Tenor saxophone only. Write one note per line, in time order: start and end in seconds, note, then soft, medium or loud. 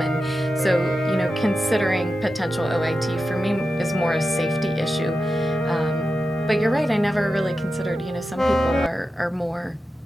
0.00 0.18 D#4 medium
0.22 1.31 D#4 medium
1.29 2.23 C4 soft
2.40 3.56 C4 soft
3.58 4.77 A#3 soft
4.80 7.99 A#3 soft
8.37 8.74 C4 medium
8.72 8.86 C#4 medium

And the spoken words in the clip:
And so, you know, considering potential OIT for me is more a safety issue. Um, but you're right, I never really considered, you know, some people are, are more,